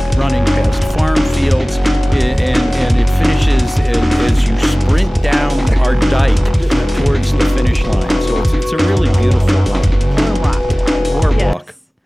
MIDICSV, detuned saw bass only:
0, 0, Header, 1, 2, 480
1, 0, Start_track
1, 0, Tempo, 346821
1, 172, Time_signature, 4, 2, 24, 8
1, 15960, End_track
2, 0, Start_track
2, 0, Title_t, "Detuned saw bass"
2, 0, Program_c, 0, 39
2, 0, Note_on_c, 0, 28, 96
2, 152, Note_off_c, 0, 28, 0
2, 171, Note_on_c, 0, 30, 100
2, 1352, Note_off_c, 0, 30, 0
2, 1612, Note_on_c, 0, 28, 99
2, 2072, Note_off_c, 0, 28, 0
2, 2091, Note_on_c, 0, 30, 102
2, 3272, Note_off_c, 0, 30, 0
2, 3292, Note_on_c, 0, 28, 95
2, 3992, Note_off_c, 0, 28, 0
2, 4013, Note_on_c, 0, 30, 100
2, 5193, Note_off_c, 0, 30, 0
2, 5453, Note_on_c, 0, 28, 103
2, 5913, Note_off_c, 0, 28, 0
2, 5932, Note_on_c, 0, 30, 99
2, 6762, Note_off_c, 0, 30, 0
2, 6762, Note_on_c, 0, 29, 99
2, 7112, Note_off_c, 0, 29, 0
2, 7851, Note_on_c, 0, 30, 102
2, 8682, Note_off_c, 0, 30, 0
2, 8682, Note_on_c, 0, 29, 102
2, 9032, Note_off_c, 0, 29, 0
2, 9292, Note_on_c, 0, 28, 99
2, 9752, Note_off_c, 0, 28, 0
2, 9772, Note_on_c, 0, 30, 97
2, 10952, Note_off_c, 0, 30, 0
2, 13611, Note_on_c, 0, 30, 106
2, 14792, Note_off_c, 0, 30, 0
2, 15532, Note_on_c, 0, 30, 104
2, 15960, Note_off_c, 0, 30, 0
2, 15960, End_track
0, 0, End_of_file